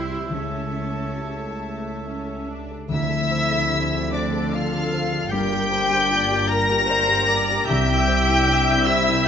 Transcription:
Already playing: C2 G3 E4 F4 G4 C5 E5 C6
0.10 G4
0.30 C#2 A3 C#4 C#5 A5
0.34 E5
0.52 A4
0.75 E5
0.95 A4
1.16 G4
1.39 A4
1.59 A3 E5
1.82 A4
2.05 C#4 E5
2.26 A4
2.48 D4 E5
2.70 A4
2.88 D2 D3 F3 C4 E4 E5 E6
3.09 A4
3.31 C5
3.51 A4
3.71 G4
3.93 A4
4.12 D4 A4 C5 D5 D6
4.33 A4
4.51 F4 D5 F5 F6
4.73 A4
4.93 C5
5.13 A4
5.30 G1 G2 A#3 D4 G4 A#4 G5 G6
5.52 G4
5.71 A#4 C5
5.91 G4
6.11 F4 D5
6.30 G4
6.48 A#4 A#5 A#6
6.69 G4
6.89 C5 D5
7.08 G4
7.28 A#4 D5
7.50 G4
7.66 C2 C3 C4 E4 G4 E5 G5 G6
7.70 C2
7.89 E4
8.08 C5
8.29 E4
8.48 D4
8.70 E4
8.86 E4 C5 E5 E6
9.08 E4

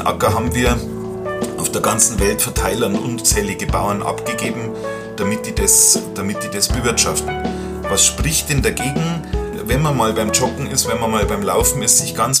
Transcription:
Already playing: E1 E2 F#3 G#3 B3 E4 G#4 E5
0.28 A4, mid tom
0.47 floor tom
0.66 A1 A2 F#3 F#4, kick, closed hi-hat
1.04 closed hi-hat
1.25 D5
1.41 A3 B3 E4, snare, closed hi-hat
1.80 C#5, closed hi-hat
2.18 B4, kick, closed hi-hat
2.56 E3 E4 A4, kick, closed hi-hat
2.94 A3 B3 E4, snare, closed hi-hat
3.32 A4, kick, closed hi-hat
3.69 A1 A2 A3 A4, kick, closed hi-hat
4.07 closed hi-hat
4.26 D5
4.44 F#3 A3 E4, snare, closed hi-hat
4.83 C#5, closed hi-hat
5.02 snare
5.20 B4, closed hi-hat
5.57 A4, kick, closed hi-hat
5.94 F#3 A3 E4, snare, closed hi-hat
6.33 D5, closed hi-hat
6.69 D1 D2 F#3 F#4, kick, closed hi-hat
7.08 closed hi-hat
7.28 F#5
7.44 F#3 D4 E4, snare, closed hi-hat
7.83 D5, closed hi-hat
8.20 kick, closed hi-hat
8.58 D3 D4, kick, closed hi-hat
8.80 F#5
8.96 F#3 D4 E4, snare, closed hi-hat
9.33 G#4, kick, closed hi-hat
9.71 E1 E2 E3 E4, kick, closed hi-hat
10.09 closed hi-hat
10.28 C#5
10.45 G#3 B3 E4, snare, closed hi-hat
10.84 B4, closed hi-hat
11.04 A4
11.22 B2 B3 G#4, kick, closed hi-hat
11.61 B4, kick, closed hi-hat
11.99 E3 B3 E4, high tom

